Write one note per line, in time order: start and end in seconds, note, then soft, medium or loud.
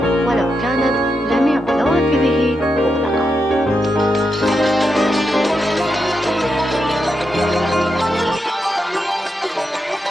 0.01 1.80 A#1 medium
0.01 1.80 A#2 medium
0.01 0.21 A#3 medium
0.01 0.21 C#4 medium
0.01 0.89 C#4 medium
0.01 0.21 F4 medium
0.01 0.47 F4 medium
0.01 0.21 G#4 medium
0.01 0.29 A#4 loud
0.01 0.22 C#5 medium
0.30 0.57 A#3 medium
0.30 0.57 C#4 medium
0.30 0.57 F4 medium
0.30 0.57 G#4 medium
0.30 0.57 C5 medium
0.30 0.46 C5 loud
0.47 1.64 F4 medium
0.47 1.64 G#4 medium
0.47 1.68 C#5 loud
0.76 0.87 A#3 medium
0.76 0.88 C#4 medium
0.76 0.88 F4 medium
0.76 0.88 G#4 medium
0.76 0.88 C#5 medium
0.93 1.22 A#3 medium
0.93 1.22 C#4 medium
0.93 1.22 F4 medium
0.93 1.22 G#4 medium
0.93 1.23 C#5 medium
1.30 1.53 A#3 medium
1.30 1.53 C#4 medium
1.30 1.53 F4 medium
1.30 1.54 G#4 medium
1.30 1.54 C#5 loud
1.67 1.78 A#3 loud
1.67 1.78 C#4 medium
1.67 1.79 F4 medium
1.67 1.79 G#4 medium
1.67 1.79 C#5 loud
1.84 3.63 D#2 medium
1.84 3.63 D#3 medium
1.84 2.04 A#3 medium
1.84 2.72 C#4 medium
1.84 2.04 C#4 medium
1.84 2.04 D#4 medium
1.84 2.72 G4 medium
1.84 2.04 G4 medium
1.84 2.55 A#4 loud
1.84 2.05 C#5 medium
2.12 2.39 A#3 medium
2.12 2.39 C#4 medium
2.12 2.40 D#4 medium
2.12 2.40 G4 medium
2.12 2.40 C5 medium
2.59 2.70 A#3 medium
2.59 2.70 C#4 medium
2.59 2.70 D#4 medium
2.59 2.70 G4 medium
2.59 2.77 C#5 loud
2.59 2.71 D#5 medium
2.75 3.04 A#3 medium
2.75 3.04 C#4 medium
2.75 3.05 D#4 medium
2.75 3.05 G4 medium
2.75 3.04 G4 medium
2.75 3.06 A#4 loud
2.75 3.05 C5 medium
3.05 3.63 A#3 medium
3.05 3.63 C#4 medium
3.05 3.67 G4 loud
3.12 3.35 A#3 medium
3.12 3.36 C#4 medium
3.12 3.36 D#4 medium
3.12 3.36 G4 medium
3.12 3.36 C#5 medium
3.49 3.61 A#3 medium
3.49 3.61 C#4 medium
3.49 3.61 D#4 medium
3.49 3.61 G4 medium
3.49 3.62 C#5 medium
3.66 5.45 G#1 medium
3.66 5.46 G#2 medium
3.66 3.86 G#3 medium
3.66 3.86 C4 medium
3.66 5.00 C4 medium
3.66 3.86 D#4 medium
3.66 5.00 D#4 medium
3.66 3.86 G4 medium
3.66 5.01 G#4 loud
3.66 3.86 C5 medium
3.95 4.22 G#3 medium
3.95 4.22 C4 medium
3.95 4.22 D#4 medium
3.95 4.23 A#4 medium
3.95 4.22 G5 medium
4.41 4.52 G#3 medium
4.41 4.53 C4 medium
4.41 4.53 D#4 medium
4.41 4.53 G4 medium
4.41 4.53 C5 loud
4.57 4.87 G#3 medium
4.57 4.87 C4 medium
4.57 4.87 D#4 medium
4.57 4.88 G4 medium
4.57 4.88 C5 loud
4.94 5.18 G#3 medium
4.94 5.18 C4 medium
4.94 5.19 D#4 medium
4.94 5.19 G4 medium
4.94 5.19 D#5 loud
5.32 5.44 G#3 medium
5.32 5.44 C4 medium
5.32 5.44 D#4 medium
5.32 5.45 G4 medium
5.32 5.45 C5 loud
5.49 6.38 G#1 medium
5.49 6.38 G#2 medium
5.49 5.79 G#3 medium
5.49 6.38 C4 medium
5.49 5.79 D#4 medium
5.49 5.79 F4 medium
5.49 6.38 F4 medium
5.49 6.22 G#4 medium
5.49 5.80 C5 medium
5.86 6.10 G#3 medium
5.86 6.10 D#4 medium
5.86 6.11 F4 medium
5.86 6.11 G#4 medium
6.24 6.41 G#3 medium
6.24 6.42 D#4 medium
6.24 6.42 F4 medium
6.24 6.42 A#4 medium
6.24 6.42 C5 medium
6.42 7.30 C2 medium
6.42 7.30 C3 medium
6.42 6.88 D#4 medium
6.42 6.88 E4 medium
6.42 6.88 A#4 medium
6.70 6.82 A#3 medium
6.70 6.82 E4 medium
6.70 6.82 G#4 medium
6.70 6.82 C5 medium
6.86 7.22 E3 medium
6.86 7.22 A#3 medium
6.86 7.31 D#4 medium
6.86 7.31 E4 medium
6.86 7.23 G#4 medium
6.86 7.33 G#4 medium
6.86 7.23 D#5 medium
7.33 8.22 F1 medium
7.33 8.22 F2 medium
7.33 7.63 G#3 medium
7.33 8.22 C4 medium
7.33 7.63 D#4 medium
7.33 7.79 D#4 medium
7.33 7.64 F4 medium
7.33 7.77 G#4 medium
7.33 7.64 C5 medium
7.71 7.95 G#3 medium
7.71 7.95 D#4 medium
7.71 7.95 F4 medium
7.71 7.95 C5 medium
7.80 8.38 D#4 medium
7.80 8.38 G#4 medium
7.80 8.38 C5 medium
8.08 8.25 G#3 medium
8.08 8.26 D#4 medium
8.08 8.26 F4 medium
8.08 8.26 C5 medium
8.26 8.38 F1 medium
8.26 8.38 F2 medium